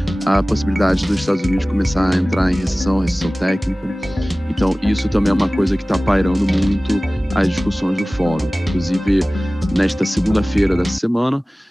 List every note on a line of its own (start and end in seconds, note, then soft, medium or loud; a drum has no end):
0.00 0.15 F2 medium
0.00 6.99 G3 medium
0.00 6.99 C4 medium
0.00 2.63 D4 medium
0.00 0.44 C5 medium
0.08 0.16 G3 loud
0.08 snare loud
0.21 closed hi-hat medium
0.21 cabasa medium
0.35 kick loud
0.35 claves medium
0.48 1.24 D2 loud
0.48 0.54 D3 medium
0.48 2.65 B4 medium
0.48 closed hi-hat medium
0.76 0.84 G3 loud
0.76 claves medium
0.89 kick loud
0.89 closed hi-hat soft
0.89 low conga medium
0.89 cabasa soft
0.93 closed hi-hat soft
0.93 cabasa soft
0.96 closed hi-hat soft
0.96 cabasa soft
1.00 snare loud
1.00 closed hi-hat soft
1.00 cabasa medium
1.03 cabasa medium
1.07 closed hi-hat soft
1.07 cabasa medium
1.10 closed hi-hat soft
1.10 cabasa medium
1.13 1.22 D3 medium
1.13 closed hi-hat medium
1.13 cabasa medium
1.19 closed hi-hat medium
1.21 closed hi-hat medium
1.24 closed hi-hat soft
1.26 closed hi-hat soft
1.28 closed hi-hat soft
1.28 claves soft
1.35 claves soft
1.39 claves soft
1.44 1.52 G3 loud
1.44 kick loud
1.44 closed hi-hat medium
1.44 claves soft
1.49 claves soft
1.53 claves soft
1.58 2.12 D2 medium
1.85 1.93 D3 loud
1.85 kick loud
1.85 closed hi-hat medium
1.85 claves medium
1.99 2.07 D4 medium
2.12 2.41 F2 loud
2.12 2.21 G3 medium
2.12 snare loud
2.12 closed hi-hat medium
2.26 2.34 B3 medium
2.33 claves medium
2.39 2.59 D2 loud
2.39 kick loud
2.53 2.66 G3 medium
2.53 closed hi-hat soft
2.55 closed hi-hat soft
2.58 closed hi-hat soft
2.60 closed hi-hat soft
2.62 closed hi-hat soft
2.64 3.43 C2 loud
2.64 6.99 D#4 medium
2.64 10.98 C5 medium
2.64 kick loud
2.64 closed hi-hat soft
2.67 closed hi-hat medium
2.80 2.89 C4 loud
3.08 kick loud
3.08 closed hi-hat medium
3.08 low conga loud
3.08 cabasa medium
3.08 claves medium
3.21 3.30 C4 medium
3.21 snare loud
3.35 closed hi-hat medium
3.49 3.57 C4 loud
3.49 claves medium
3.62 kick loud
3.62 closed hi-hat medium
3.89 3.98 C4 medium
4.03 4.13 G1 medium
4.03 closed hi-hat medium
4.03 claves medium
4.17 4.52 D#2 medium
4.17 4.25 C4 loud
4.17 kick loud
4.30 snare loud
4.30 closed hi-hat medium
4.58 4.66 C4 medium
4.58 kick loud
4.58 cabasa soft
4.58 claves soft
4.62 cabasa medium
4.67 cabasa medium
4.71 closed hi-hat medium
4.85 5.61 C2 loud
4.85 4.93 C4 loud
4.99 closed hi-hat medium
4.99 claves medium
5.12 kick loud
5.26 5.34 C4 medium
5.26 closed hi-hat medium
5.26 low conga loud
5.26 cabasa medium
5.39 snare loud
5.53 5.61 C4 loud
5.53 claves medium
5.67 kick loud
5.67 closed hi-hat medium
5.94 6.48 C2 medium
5.94 6.02 C4 medium
5.94 closed hi-hat medium
6.08 kick loud
6.08 claves medium
6.21 6.30 C4 loud
6.35 closed hi-hat soft
6.37 closed hi-hat soft
6.39 closed hi-hat soft
6.44 closed hi-hat soft
6.48 6.77 D#2 loud
6.48 snare loud
6.48 claves medium
6.53 snare medium
6.58 snare medium
6.62 6.71 C4 medium
6.62 kick loud
6.62 snare medium
6.62 closed hi-hat medium
6.67 snare soft
6.71 snare soft
6.76 6.96 C2 loud
6.89 6.98 C4 loud
6.89 closed hi-hat medium
7.03 7.79 D2 loud
7.03 10.98 G3 medium
7.03 10.98 C4 medium
7.03 10.98 D4 medium
7.03 claves medium
7.17 kick loud
7.30 7.39 G3 medium
7.30 closed hi-hat medium
7.44 low conga loud
7.44 cabasa medium
7.58 7.66 G3 loud
7.58 kick loud
7.58 snare loud
7.58 closed hi-hat medium
7.58 claves medium
7.99 8.07 G3 medium
7.99 closed hi-hat medium
7.99 claves medium
8.12 kick loud
8.26 8.34 G3 loud
8.39 8.49 C2 medium
8.39 closed hi-hat medium
8.53 8.88 F2 medium
8.53 closed hi-hat medium
8.53 claves medium
8.55 claves soft
8.60 claves soft
8.62 claves soft
8.64 8.75 G3 medium
8.64 kick loud
8.64 snare loud
8.64 claves soft
8.94 9.02 G3 loud
8.94 closed hi-hat soft
9.08 kick loud
9.08 claves medium
9.21 9.97 D2 loud
9.21 closed hi-hat medium
9.35 9.43 G3 medium
9.62 9.71 G3 loud
9.62 kick loud
9.62 closed hi-hat soft
9.62 low conga loud
9.62 cabasa medium
9.69 closed hi-hat soft
9.76 snare loud
9.76 closed hi-hat soft
9.83 closed hi-hat soft
9.89 closed hi-hat medium
10.03 10.11 G3 medium
10.03 claves medium
10.17 kick loud
10.17 closed hi-hat medium
10.17 low conga medium
10.21 low conga medium
10.26 closed hi-hat medium
10.26 low conga medium
10.30 10.98 C2 medium
10.30 10.39 G3 loud
10.30 low conga soft
10.35 closed hi-hat medium
10.35 low conga soft
10.39 low conga soft
10.58 kick loud
10.58 closed hi-hat medium
10.58 claves medium
10.62 claves soft
10.67 claves soft
10.71 10.80 G2 medium
10.71 claves soft
10.76 claves soft
10.80 claves soft
10.85 10.93 G3 loud
10.85 snare loud
10.85 closed hi-hat medium